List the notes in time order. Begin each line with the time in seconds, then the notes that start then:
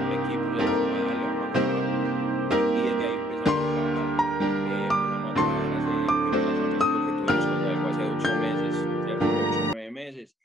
Already playing: C2 G2 C3 G3 A#3 C4 D#4 G4 A#4 C5 D#6
0.59 G3 A#3 C4 D#4 G4 A4 A#4
0.67 A#4
1.54 C3 G3 A#3 C4 D#4 G4 A#4 C5
2.50 G3 A#3 C4 D#4 G4 A#4
2.98 A#3 D#4 A#4
3.45 D2 D3 G3 A#3 D4 G4 A#4 C6
4.19 A#5
4.40 G3 A#3 D4 G4 A#4
4.90 D6
5.35 D2 A2 D3 F#3 A3 C4 D4 F#4 A4 C5 C6
6.09 D6
6.32 F#3 A3 C4 D4 F#4 A4 C5
6.80 C4 D4 A4 D#6
7.28 G2 A#2 D3 F3 A#3 D4 F4 G4 A#4 D5 F6
8.24 F3 A#3 D4 F4 G4 A4 G6
9.20 G2 D3 F3 A3 A#3 D4 F4 G4 A#5